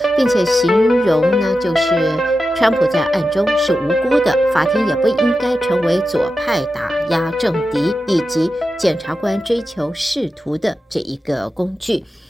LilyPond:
\new Staff \with { instrumentName = "Synth keys" } { \time 4/4 \key c \lydian \tempo 4 = 140 d''8 b'8 b'8 a'8 b'8. c''16 b'4 | e''8 c''8 c''8 e''8. c''8 d''4~ d''16 | d''8 c''8 c''8 b'8 c''8. d''16 c''4 | d''8 b'8 b'8 d''8. b'8 d''4~ d''16 |
d''8 b'8 b'8 a'8 b'8. c''16 b'4 | e''8 c''8 c''8 e''8. c''8 d''4~ d''16 | d''8 c''8 c''8 b'8 c''8. d''16 c''4 | }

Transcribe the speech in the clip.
并且形容呢就是川普在案中是无辜的，法庭也不应该成为左派打压政敌以及检察官追求仕途的这一个工具。